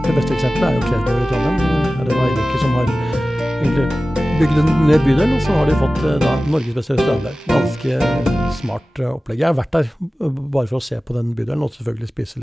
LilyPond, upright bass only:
\new Staff \with { instrumentName = "Upright bass" } { \clef bass \time 4/4 \key f \major \tempo 4 = 117 f,,4. g,,4. c,4~ | c,4. bes,,4. f,,4~ | f,,4. g,,4. c,4 | c,8 r4 c,8 r8 bes,,8 r8 bes,,8 |
f,,8 r2. r8 | }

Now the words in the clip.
Det beste eksempelet er jo Credo i Trondheim, hvor er det Veidekke som har egentlig bygd en ny bydel, og så har de fått eh, da, Norges beste restaurant der. Ganske smart eh, opplegg. Jeg har vært der eh, bare for å se på den bydelen, og selvfølgelig spise